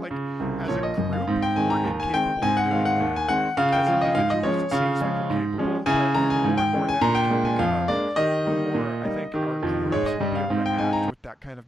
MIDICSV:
0, 0, Header, 1, 2, 480
1, 0, Start_track
1, 0, Key_signature, -4, "major"
1, 0, Tempo, 576923
1, 94, Time_signature, 2, 2, 24, 8
1, 9239, End_track
2, 0, Start_track
2, 0, Title_t, "Grand piano"
2, 0, Program_c, 0, 0
2, 0, Note_on_c, 0, 65, 59
2, 0, Note_on_c, 0, 68, 58
2, 0, Note_on_c, 0, 73, 72
2, 89, Note_on_c, 0, 49, 68
2, 248, Control_c, 0, 64, 127
2, 297, Note_off_c, 0, 49, 0
2, 332, Note_on_c, 0, 48, 56
2, 336, Note_on_c, 0, 36, 57
2, 515, Note_off_c, 0, 48, 0
2, 518, Note_off_c, 0, 36, 0
2, 548, Note_off_c, 0, 65, 0
2, 548, Note_off_c, 0, 68, 0
2, 553, Note_off_c, 0, 73, 0
2, 566, Note_on_c, 0, 73, 84
2, 571, Note_on_c, 0, 34, 62
2, 572, Note_on_c, 0, 46, 58
2, 585, Control_c, 0, 64, 0
2, 691, Note_on_c, 0, 75, 81
2, 693, Note_off_c, 0, 73, 0
2, 755, Note_off_c, 0, 34, 0
2, 756, Note_off_c, 0, 46, 0
2, 813, Note_on_c, 0, 42, 57
2, 818, Note_on_c, 0, 30, 59
2, 937, Note_off_c, 0, 75, 0
2, 938, Note_on_c, 0, 77, 78
2, 997, Note_off_c, 0, 42, 0
2, 1000, Note_off_c, 0, 30, 0
2, 1060, Note_on_c, 0, 44, 98
2, 1073, Note_on_c, 0, 60, 57
2, 1180, Note_off_c, 0, 77, 0
2, 1185, Note_on_c, 0, 79, 98
2, 1202, Note_off_c, 0, 60, 0
2, 1231, Control_c, 0, 64, 127
2, 1265, Note_off_c, 0, 44, 0
2, 1299, Note_on_c, 0, 80, 96
2, 1304, Note_off_c, 0, 79, 0
2, 1305, Note_on_c, 0, 51, 49
2, 1310, Note_on_c, 0, 56, 51
2, 1312, Note_on_c, 0, 60, 52
2, 1416, Note_on_c, 0, 82, 103
2, 1421, Note_off_c, 0, 80, 0
2, 1436, Note_off_c, 0, 51, 0
2, 1440, Note_off_c, 0, 56, 0
2, 1442, Note_off_c, 0, 60, 0
2, 1534, Note_on_c, 0, 39, 84
2, 1554, Control_c, 0, 64, 0
2, 1660, Note_off_c, 0, 82, 0
2, 1661, Note_on_c, 0, 80, 102
2, 1742, Note_off_c, 0, 39, 0
2, 1778, Note_on_c, 0, 51, 49
2, 1778, Note_on_c, 0, 79, 114
2, 1780, Note_on_c, 0, 56, 47
2, 1782, Note_off_c, 0, 80, 0
2, 1782, Note_on_c, 0, 60, 58
2, 1911, Note_off_c, 0, 51, 0
2, 1912, Note_off_c, 0, 56, 0
2, 1914, Note_off_c, 0, 60, 0
2, 2012, Note_on_c, 0, 44, 97
2, 2018, Note_on_c, 0, 80, 127
2, 2020, Note_off_c, 0, 79, 0
2, 2029, Note_on_c, 0, 60, 67
2, 2136, Note_on_c, 0, 78, 97
2, 2140, Note_off_c, 0, 80, 0
2, 2159, Note_off_c, 0, 60, 0
2, 2179, Control_c, 0, 64, 127
2, 2220, Note_off_c, 0, 44, 0
2, 2255, Note_on_c, 0, 77, 90
2, 2259, Note_off_c, 0, 78, 0
2, 2260, Note_on_c, 0, 56, 56
2, 2263, Note_on_c, 0, 51, 46
2, 2264, Note_on_c, 0, 60, 51
2, 2374, Note_on_c, 0, 78, 92
2, 2378, Note_off_c, 0, 77, 0
2, 2392, Note_off_c, 0, 56, 0
2, 2394, Note_off_c, 0, 51, 0
2, 2395, Note_off_c, 0, 60, 0
2, 2501, Note_on_c, 0, 39, 87
2, 2512, Control_c, 0, 64, 0
2, 2617, Note_off_c, 0, 78, 0
2, 2632, Note_on_c, 0, 80, 106
2, 2705, Note_off_c, 0, 39, 0
2, 2733, Note_on_c, 0, 78, 111
2, 2736, Note_on_c, 0, 56, 57
2, 2739, Note_on_c, 0, 51, 55
2, 2743, Note_on_c, 0, 60, 63
2, 2746, Note_off_c, 0, 80, 0
2, 2869, Note_off_c, 0, 56, 0
2, 2872, Note_off_c, 0, 51, 0
2, 2874, Note_off_c, 0, 60, 0
2, 2972, Note_on_c, 0, 49, 100
2, 2972, Note_on_c, 0, 77, 126
2, 2977, Note_off_c, 0, 78, 0
2, 2987, Note_on_c, 0, 65, 65
2, 3096, Note_off_c, 0, 77, 0
2, 3099, Note_on_c, 0, 79, 107
2, 3118, Note_off_c, 0, 65, 0
2, 3124, Control_c, 0, 64, 127
2, 3180, Note_off_c, 0, 49, 0
2, 3216, Note_on_c, 0, 77, 100
2, 3220, Note_off_c, 0, 79, 0
2, 3223, Note_on_c, 0, 53, 54
2, 3228, Note_on_c, 0, 61, 54
2, 3229, Note_on_c, 0, 56, 49
2, 3338, Note_off_c, 0, 77, 0
2, 3340, Note_on_c, 0, 75, 94
2, 3355, Note_off_c, 0, 53, 0
2, 3358, Note_off_c, 0, 56, 0
2, 3358, Note_off_c, 0, 61, 0
2, 3451, Note_on_c, 0, 77, 123
2, 3453, Note_on_c, 0, 44, 92
2, 3460, Note_off_c, 0, 75, 0
2, 3471, Control_c, 0, 64, 0
2, 3576, Note_off_c, 0, 77, 0
2, 3579, Note_on_c, 0, 75, 101
2, 3660, Note_off_c, 0, 44, 0
2, 3688, Note_on_c, 0, 73, 101
2, 3690, Note_on_c, 0, 56, 63
2, 3691, Note_on_c, 0, 53, 68
2, 3696, Note_on_c, 0, 61, 67
2, 3699, Note_off_c, 0, 75, 0
2, 3824, Note_off_c, 0, 56, 0
2, 3825, Note_off_c, 0, 53, 0
2, 3828, Note_off_c, 0, 61, 0
2, 3922, Note_on_c, 0, 77, 112
2, 3927, Note_on_c, 0, 49, 100
2, 3933, Note_off_c, 0, 73, 0
2, 3944, Note_on_c, 0, 65, 71
2, 4074, Note_off_c, 0, 65, 0
2, 4083, Control_c, 0, 64, 127
2, 4135, Note_off_c, 0, 49, 0
2, 4165, Note_on_c, 0, 53, 56
2, 4170, Note_on_c, 0, 61, 65
2, 4171, Note_on_c, 0, 56, 65
2, 4299, Note_off_c, 0, 53, 0
2, 4303, Note_off_c, 0, 61, 0
2, 4304, Note_off_c, 0, 56, 0
2, 4407, Note_off_c, 0, 77, 0
2, 4407, Note_on_c, 0, 44, 93
2, 4427, Control_c, 0, 64, 0
2, 4613, Note_off_c, 0, 44, 0
2, 4643, Note_on_c, 0, 53, 60
2, 4648, Note_on_c, 0, 56, 64
2, 4653, Note_on_c, 0, 61, 75
2, 4777, Note_off_c, 0, 53, 0
2, 4781, Note_off_c, 0, 56, 0
2, 4784, Note_off_c, 0, 61, 0
2, 4875, Note_on_c, 0, 80, 127
2, 4877, Note_on_c, 0, 49, 115
2, 4894, Note_on_c, 0, 64, 80
2, 5025, Note_off_c, 0, 64, 0
2, 5077, Control_c, 0, 64, 127
2, 5087, Note_off_c, 0, 49, 0
2, 5113, Note_on_c, 0, 82, 119
2, 5116, Note_on_c, 0, 52, 58
2, 5118, Note_on_c, 0, 56, 59
2, 5121, Note_on_c, 0, 61, 66
2, 5123, Note_off_c, 0, 80, 0
2, 5242, Note_off_c, 0, 82, 0
2, 5243, Note_on_c, 0, 80, 113
2, 5252, Note_off_c, 0, 52, 0
2, 5253, Note_off_c, 0, 56, 0
2, 5255, Note_off_c, 0, 61, 0
2, 5359, Note_on_c, 0, 44, 103
2, 5378, Control_c, 0, 64, 0
2, 5471, Note_on_c, 0, 79, 115
2, 5486, Note_off_c, 0, 80, 0
2, 5567, Note_off_c, 0, 44, 0
2, 5600, Note_on_c, 0, 52, 59
2, 5605, Note_on_c, 0, 56, 62
2, 5608, Note_on_c, 0, 61, 68
2, 5719, Note_off_c, 0, 79, 0
2, 5729, Note_on_c, 0, 80, 122
2, 5734, Note_off_c, 0, 52, 0
2, 5738, Note_off_c, 0, 56, 0
2, 5740, Note_off_c, 0, 61, 0
2, 5835, Note_on_c, 0, 46, 114
2, 5836, Note_on_c, 0, 82, 127
2, 5848, Note_off_c, 0, 80, 0
2, 5852, Note_on_c, 0, 62, 73
2, 5946, Note_on_c, 0, 79, 114
2, 5961, Note_off_c, 0, 82, 0
2, 5982, Note_off_c, 0, 62, 0
2, 6013, Control_c, 0, 64, 127
2, 6043, Note_off_c, 0, 46, 0
2, 6075, Note_on_c, 0, 56, 49
2, 6079, Note_on_c, 0, 58, 58
2, 6084, Note_on_c, 0, 62, 67
2, 6196, Note_off_c, 0, 79, 0
2, 6197, Note_on_c, 0, 80, 90
2, 6210, Note_off_c, 0, 56, 0
2, 6213, Note_off_c, 0, 58, 0
2, 6217, Note_off_c, 0, 62, 0
2, 6316, Note_on_c, 0, 41, 92
2, 6316, Note_on_c, 0, 77, 117
2, 6322, Note_off_c, 0, 80, 0
2, 6337, Control_c, 0, 64, 0
2, 6524, Note_off_c, 0, 41, 0
2, 6557, Note_on_c, 0, 56, 57
2, 6557, Note_on_c, 0, 74, 105
2, 6561, Note_off_c, 0, 77, 0
2, 6566, Note_on_c, 0, 58, 61
2, 6568, Note_on_c, 0, 62, 64
2, 6692, Note_off_c, 0, 56, 0
2, 6698, Note_off_c, 0, 58, 0
2, 6700, Note_off_c, 0, 62, 0
2, 6791, Note_on_c, 0, 75, 116
2, 6795, Note_on_c, 0, 51, 89
2, 6803, Note_off_c, 0, 74, 0
2, 6815, Note_on_c, 0, 67, 58
2, 6945, Note_off_c, 0, 67, 0
2, 6959, Control_c, 0, 64, 127
2, 7005, Note_off_c, 0, 51, 0
2, 7039, Note_on_c, 0, 55, 44
2, 7045, Note_on_c, 0, 58, 51
2, 7048, Note_on_c, 0, 63, 62
2, 7173, Note_off_c, 0, 55, 0
2, 7178, Note_off_c, 0, 58, 0
2, 7180, Note_off_c, 0, 63, 0
2, 7276, Note_on_c, 0, 46, 81
2, 7297, Control_c, 0, 64, 0
2, 7485, Note_off_c, 0, 46, 0
2, 7525, Note_on_c, 0, 55, 53
2, 7527, Note_on_c, 0, 58, 49
2, 7531, Note_on_c, 0, 63, 54
2, 7658, Note_off_c, 0, 55, 0
2, 7659, Note_off_c, 0, 58, 0
2, 7663, Note_off_c, 0, 63, 0
2, 7769, Note_on_c, 0, 51, 85
2, 7782, Note_on_c, 0, 67, 60
2, 7911, Note_off_c, 0, 67, 0
2, 7958, Control_c, 0, 64, 127
2, 7974, Note_off_c, 0, 51, 0
2, 8009, Note_on_c, 0, 41, 76
2, 8009, Note_on_c, 0, 53, 68
2, 8190, Note_off_c, 0, 41, 0
2, 8190, Note_off_c, 0, 53, 0
2, 8243, Note_off_c, 0, 75, 0
2, 8256, Note_on_c, 0, 44, 75
2, 8256, Note_on_c, 0, 56, 84
2, 8256, Note_on_c, 0, 73, 100
2, 8261, Control_c, 0, 64, 0
2, 8371, Note_on_c, 0, 75, 87
2, 8374, Note_off_c, 0, 73, 0
2, 8435, Note_off_c, 0, 44, 0
2, 8435, Note_off_c, 0, 56, 0
2, 8488, Note_on_c, 0, 43, 77
2, 8492, Note_on_c, 0, 55, 78
2, 8612, Note_off_c, 0, 75, 0
2, 8614, Note_on_c, 0, 77, 90
2, 8671, Note_off_c, 0, 43, 0
2, 8673, Note_off_c, 0, 55, 0
2, 8737, Note_on_c, 0, 44, 91
2, 8751, Note_on_c, 0, 60, 58
2, 8854, Note_off_c, 0, 77, 0
2, 8866, Note_on_c, 0, 79, 97
2, 8879, Note_off_c, 0, 60, 0
2, 8883, Control_c, 0, 64, 127
2, 8940, Note_off_c, 0, 44, 0
2, 8973, Note_on_c, 0, 80, 92
2, 8976, Note_on_c, 0, 56, 46
2, 8977, Note_on_c, 0, 60, 41
2, 8981, Note_off_c, 0, 79, 0
2, 8982, Note_on_c, 0, 63, 58
2, 9093, Note_on_c, 0, 82, 96
2, 9094, Note_off_c, 0, 80, 0
2, 9108, Note_off_c, 0, 56, 0
2, 9109, Note_off_c, 0, 60, 0
2, 9113, Note_off_c, 0, 63, 0
2, 9227, Control_c, 0, 64, 0
2, 9239, Note_off_c, 0, 82, 0
2, 9239, End_track
0, 0, End_of_file